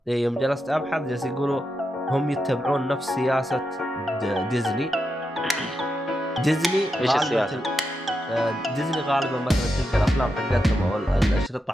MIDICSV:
0, 0, Header, 1, 6, 480
1, 0, Start_track
1, 0, Tempo, 571429
1, 304, Time_signature, 4, 2, 24, 8
1, 9630, End_track
2, 0, Start_track
2, 0, Title_t, "Synth pluck"
2, 0, Program_c, 0, 84
2, 304, Note_on_c, 0, 73, 106
2, 510, Note_off_c, 0, 73, 0
2, 664, Note_on_c, 0, 78, 78
2, 870, Note_off_c, 0, 78, 0
2, 1024, Note_on_c, 0, 78, 79
2, 1127, Note_off_c, 0, 78, 0
2, 1504, Note_on_c, 0, 76, 81
2, 1607, Note_off_c, 0, 76, 0
2, 1744, Note_on_c, 0, 78, 85
2, 1847, Note_off_c, 0, 78, 0
2, 1983, Note_on_c, 0, 76, 74
2, 2087, Note_off_c, 0, 76, 0
2, 2225, Note_on_c, 0, 78, 93
2, 2431, Note_off_c, 0, 78, 0
2, 2585, Note_on_c, 0, 80, 76
2, 2791, Note_off_c, 0, 80, 0
2, 2944, Note_on_c, 0, 78, 77
2, 3047, Note_off_c, 0, 78, 0
2, 3424, Note_on_c, 0, 76, 82
2, 3527, Note_off_c, 0, 76, 0
2, 3663, Note_on_c, 0, 78, 83
2, 3767, Note_off_c, 0, 78, 0
2, 3903, Note_on_c, 0, 78, 78
2, 4007, Note_off_c, 0, 78, 0
2, 4143, Note_on_c, 0, 76, 109
2, 4350, Note_off_c, 0, 76, 0
2, 4504, Note_on_c, 0, 80, 80
2, 4710, Note_off_c, 0, 80, 0
2, 4863, Note_on_c, 0, 80, 74
2, 4966, Note_off_c, 0, 80, 0
2, 5344, Note_on_c, 0, 78, 72
2, 5447, Note_off_c, 0, 78, 0
2, 5584, Note_on_c, 0, 80, 77
2, 5687, Note_off_c, 0, 80, 0
2, 5824, Note_on_c, 0, 76, 76
2, 5927, Note_off_c, 0, 76, 0
2, 6064, Note_on_c, 0, 78, 98
2, 6270, Note_off_c, 0, 78, 0
2, 6424, Note_on_c, 0, 80, 80
2, 6630, Note_off_c, 0, 80, 0
2, 6783, Note_on_c, 0, 78, 82
2, 6887, Note_off_c, 0, 78, 0
2, 7263, Note_on_c, 0, 76, 79
2, 7470, Note_off_c, 0, 76, 0
2, 7503, Note_on_c, 0, 78, 78
2, 7607, Note_off_c, 0, 78, 0
2, 7743, Note_on_c, 0, 76, 75
2, 7847, Note_off_c, 0, 76, 0
2, 9630, End_track
3, 0, Start_track
3, 0, Title_t, "Grand piano"
3, 0, Program_c, 1, 0
3, 302, Note_on_c, 1, 61, 67
3, 304, Note_on_c, 1, 66, 63
3, 306, Note_on_c, 1, 70, 75
3, 550, Note_off_c, 1, 61, 0
3, 551, Note_off_c, 1, 66, 0
3, 552, Note_off_c, 1, 70, 0
3, 661, Note_on_c, 1, 61, 70
3, 664, Note_on_c, 1, 66, 66
3, 666, Note_on_c, 1, 70, 78
3, 909, Note_off_c, 1, 61, 0
3, 911, Note_off_c, 1, 66, 0
3, 912, Note_off_c, 1, 70, 0
3, 1022, Note_on_c, 1, 61, 71
3, 1023, Note_on_c, 1, 66, 62
3, 1025, Note_on_c, 1, 70, 77
3, 1187, Note_off_c, 1, 61, 0
3, 1188, Note_off_c, 1, 66, 0
3, 1189, Note_off_c, 1, 70, 0
3, 1262, Note_on_c, 1, 61, 81
3, 1264, Note_on_c, 1, 66, 75
3, 1266, Note_on_c, 1, 70, 90
3, 1510, Note_off_c, 1, 61, 0
3, 1511, Note_off_c, 1, 66, 0
3, 1512, Note_off_c, 1, 70, 0
3, 1622, Note_on_c, 1, 61, 74
3, 1624, Note_on_c, 1, 66, 65
3, 1626, Note_on_c, 1, 70, 79
3, 1870, Note_off_c, 1, 61, 0
3, 1871, Note_off_c, 1, 66, 0
3, 1872, Note_off_c, 1, 70, 0
3, 1982, Note_on_c, 1, 61, 67
3, 1984, Note_on_c, 1, 66, 64
3, 1986, Note_on_c, 1, 70, 78
3, 2147, Note_off_c, 1, 61, 0
3, 2149, Note_off_c, 1, 66, 0
3, 2150, Note_off_c, 1, 70, 0
3, 2221, Note_on_c, 1, 61, 71
3, 2223, Note_on_c, 1, 66, 65
3, 2226, Note_on_c, 1, 70, 75
3, 2469, Note_off_c, 1, 61, 0
3, 2471, Note_off_c, 1, 66, 0
3, 2472, Note_off_c, 1, 70, 0
3, 2581, Note_on_c, 1, 61, 73
3, 2584, Note_on_c, 1, 66, 64
3, 2586, Note_on_c, 1, 70, 79
3, 2829, Note_off_c, 1, 61, 0
3, 2831, Note_off_c, 1, 66, 0
3, 2832, Note_off_c, 1, 70, 0
3, 2941, Note_on_c, 1, 61, 71
3, 2943, Note_on_c, 1, 66, 66
3, 2945, Note_on_c, 1, 70, 78
3, 3107, Note_off_c, 1, 61, 0
3, 3108, Note_off_c, 1, 66, 0
3, 3109, Note_off_c, 1, 70, 0
3, 3181, Note_on_c, 1, 61, 84
3, 3183, Note_on_c, 1, 66, 79
3, 3185, Note_on_c, 1, 70, 91
3, 3429, Note_off_c, 1, 61, 0
3, 3430, Note_off_c, 1, 66, 0
3, 3431, Note_off_c, 1, 70, 0
3, 3541, Note_on_c, 1, 61, 70
3, 3543, Note_on_c, 1, 66, 69
3, 3545, Note_on_c, 1, 70, 81
3, 3789, Note_off_c, 1, 61, 0
3, 3790, Note_off_c, 1, 66, 0
3, 3791, Note_off_c, 1, 70, 0
3, 3901, Note_on_c, 1, 61, 71
3, 3903, Note_on_c, 1, 66, 64
3, 3906, Note_on_c, 1, 70, 73
3, 4067, Note_off_c, 1, 61, 0
3, 4068, Note_off_c, 1, 66, 0
3, 4069, Note_off_c, 1, 70, 0
3, 4141, Note_on_c, 1, 61, 67
3, 4143, Note_on_c, 1, 64, 65
3, 4145, Note_on_c, 1, 71, 76
3, 4389, Note_off_c, 1, 61, 0
3, 4390, Note_off_c, 1, 64, 0
3, 4391, Note_off_c, 1, 71, 0
3, 4502, Note_on_c, 1, 61, 76
3, 4504, Note_on_c, 1, 64, 66
3, 4506, Note_on_c, 1, 71, 82
3, 4750, Note_off_c, 1, 61, 0
3, 4751, Note_off_c, 1, 64, 0
3, 4752, Note_off_c, 1, 71, 0
3, 4862, Note_on_c, 1, 61, 70
3, 4864, Note_on_c, 1, 64, 66
3, 4866, Note_on_c, 1, 71, 79
3, 5027, Note_off_c, 1, 61, 0
3, 5029, Note_off_c, 1, 64, 0
3, 5030, Note_off_c, 1, 71, 0
3, 5102, Note_on_c, 1, 61, 87
3, 5104, Note_on_c, 1, 64, 82
3, 5106, Note_on_c, 1, 71, 96
3, 5350, Note_off_c, 1, 61, 0
3, 5351, Note_off_c, 1, 64, 0
3, 5352, Note_off_c, 1, 71, 0
3, 5461, Note_on_c, 1, 61, 76
3, 5463, Note_on_c, 1, 64, 68
3, 5465, Note_on_c, 1, 70, 82
3, 5709, Note_off_c, 1, 61, 0
3, 5710, Note_off_c, 1, 64, 0
3, 5712, Note_off_c, 1, 70, 0
3, 5822, Note_on_c, 1, 61, 71
3, 5823, Note_on_c, 1, 64, 67
3, 5825, Note_on_c, 1, 71, 77
3, 5987, Note_off_c, 1, 61, 0
3, 5988, Note_off_c, 1, 64, 0
3, 5989, Note_off_c, 1, 71, 0
3, 6062, Note_on_c, 1, 61, 69
3, 6064, Note_on_c, 1, 64, 63
3, 6066, Note_on_c, 1, 71, 77
3, 6310, Note_off_c, 1, 61, 0
3, 6311, Note_off_c, 1, 64, 0
3, 6312, Note_off_c, 1, 71, 0
3, 6421, Note_on_c, 1, 61, 74
3, 6423, Note_on_c, 1, 64, 65
3, 6425, Note_on_c, 1, 71, 84
3, 6669, Note_off_c, 1, 61, 0
3, 6670, Note_off_c, 1, 64, 0
3, 6672, Note_off_c, 1, 71, 0
3, 6782, Note_on_c, 1, 61, 71
3, 6784, Note_on_c, 1, 64, 67
3, 6786, Note_on_c, 1, 71, 79
3, 6947, Note_off_c, 1, 61, 0
3, 6948, Note_off_c, 1, 64, 0
3, 6950, Note_off_c, 1, 71, 0
3, 7022, Note_on_c, 1, 61, 88
3, 7024, Note_on_c, 1, 64, 79
3, 7026, Note_on_c, 1, 71, 97
3, 7270, Note_off_c, 1, 61, 0
3, 7271, Note_off_c, 1, 64, 0
3, 7272, Note_off_c, 1, 71, 0
3, 7382, Note_on_c, 1, 61, 76
3, 7384, Note_on_c, 1, 64, 66
3, 7386, Note_on_c, 1, 71, 79
3, 7630, Note_off_c, 1, 61, 0
3, 7631, Note_off_c, 1, 64, 0
3, 7632, Note_off_c, 1, 71, 0
3, 7742, Note_on_c, 1, 61, 70
3, 7744, Note_on_c, 1, 64, 64
3, 7746, Note_on_c, 1, 71, 76
3, 7908, Note_off_c, 1, 61, 0
3, 7909, Note_off_c, 1, 64, 0
3, 7909, Note_off_c, 1, 71, 0
3, 7982, Note_on_c, 1, 61, 83
3, 7984, Note_on_c, 1, 66, 76
3, 7986, Note_on_c, 1, 70, 92
3, 8230, Note_off_c, 1, 61, 0
3, 8231, Note_off_c, 1, 66, 0
3, 8232, Note_off_c, 1, 70, 0
3, 8341, Note_on_c, 1, 61, 85
3, 8343, Note_on_c, 1, 66, 79
3, 8346, Note_on_c, 1, 70, 91
3, 8590, Note_off_c, 1, 61, 0
3, 8591, Note_off_c, 1, 66, 0
3, 8592, Note_off_c, 1, 70, 0
3, 8702, Note_on_c, 1, 61, 89
3, 8704, Note_on_c, 1, 66, 77
3, 8706, Note_on_c, 1, 70, 92
3, 9279, Note_off_c, 1, 61, 0
3, 9280, Note_off_c, 1, 66, 0
3, 9281, Note_off_c, 1, 70, 0
3, 9541, Note_on_c, 1, 61, 84
3, 9543, Note_on_c, 1, 66, 77
3, 9545, Note_on_c, 1, 70, 92
3, 9630, Note_off_c, 1, 61, 0
3, 9630, Note_off_c, 1, 66, 0
3, 9630, Note_off_c, 1, 70, 0
3, 9630, End_track
4, 0, Start_track
4, 0, Title_t, "Accordion"
4, 0, Program_c, 2, 21
4, 303, Note_on_c, 2, 54, 75
4, 303, Note_on_c, 2, 61, 69
4, 303, Note_on_c, 2, 73, 85
4, 304, Note_on_c, 2, 58, 67
4, 304, Note_on_c, 2, 70, 69
4, 4110, Note_off_c, 2, 54, 0
4, 4110, Note_off_c, 2, 58, 0
4, 4110, Note_off_c, 2, 70, 0
4, 4110, Note_off_c, 2, 73, 0
4, 4143, Note_on_c, 2, 52, 81
4, 4143, Note_on_c, 2, 59, 69
4, 4144, Note_on_c, 2, 68, 74
4, 4144, Note_on_c, 2, 73, 90
4, 7950, Note_off_c, 2, 52, 0
4, 7950, Note_off_c, 2, 59, 0
4, 7950, Note_off_c, 2, 61, 0
4, 7950, Note_off_c, 2, 68, 0
4, 7950, Note_off_c, 2, 73, 0
4, 7983, Note_on_c, 2, 49, 78
4, 7983, Note_on_c, 2, 54, 68
4, 7983, Note_on_c, 2, 58, 72
4, 7983, Note_on_c, 2, 66, 70
4, 7983, Note_on_c, 2, 70, 86
4, 9630, Note_off_c, 2, 49, 0
4, 9630, Note_off_c, 2, 54, 0
4, 9630, Note_off_c, 2, 58, 0
4, 9630, Note_off_c, 2, 66, 0
4, 9630, Note_off_c, 2, 70, 0
4, 9630, End_track
5, 0, Start_track
5, 0, Title_t, "Analog synth bass"
5, 0, Program_c, 3, 38
5, 7983, Note_on_c, 3, 30, 98
5, 8251, Note_off_c, 3, 30, 0
5, 8344, Note_on_c, 3, 32, 93
5, 8433, Note_off_c, 3, 32, 0
5, 8583, Note_on_c, 3, 30, 89
5, 8673, Note_off_c, 3, 30, 0
5, 8824, Note_on_c, 3, 30, 84
5, 8913, Note_off_c, 3, 30, 0
5, 8943, Note_on_c, 3, 42, 46
5, 8992, Note_off_c, 3, 42, 0
5, 9063, Note_on_c, 3, 42, 86
5, 9152, Note_off_c, 3, 42, 0
5, 9303, Note_on_c, 3, 30, 86
5, 9423, Note_on_c, 3, 32, 91
5, 9436, Note_off_c, 3, 30, 0
5, 9602, Note_off_c, 3, 32, 0
5, 9630, End_track
6, 0, Start_track
6, 0, Title_t, "Drums"
6, 4622, Note_on_c, 9, 26, 99
6, 4706, Note_off_c, 9, 26, 0
6, 5583, Note_on_c, 9, 26, 113
6, 5667, Note_off_c, 9, 26, 0
6, 6542, Note_on_c, 9, 26, 105
6, 6626, Note_off_c, 9, 26, 0
6, 7983, Note_on_c, 9, 36, 116
6, 7984, Note_on_c, 9, 38, 50
6, 7984, Note_on_c, 9, 49, 88
6, 8067, Note_off_c, 9, 36, 0
6, 8068, Note_off_c, 9, 38, 0
6, 8068, Note_off_c, 9, 49, 0
6, 8462, Note_on_c, 9, 36, 113
6, 8463, Note_on_c, 9, 38, 51
6, 8546, Note_off_c, 9, 36, 0
6, 8547, Note_off_c, 9, 38, 0
6, 8943, Note_on_c, 9, 36, 113
6, 8943, Note_on_c, 9, 38, 56
6, 9027, Note_off_c, 9, 36, 0
6, 9027, Note_off_c, 9, 38, 0
6, 9423, Note_on_c, 9, 36, 99
6, 9423, Note_on_c, 9, 38, 57
6, 9507, Note_off_c, 9, 36, 0
6, 9507, Note_off_c, 9, 38, 0
6, 9630, End_track
0, 0, End_of_file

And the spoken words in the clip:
إيه، يوم جلست أبحث جالس يقولوا هم يتبعون نفس سياسة Disney Disney غالبا. آه، ديزني غالبا مثلا تلقى الأفلام حقتهم أو ال- الأشرطة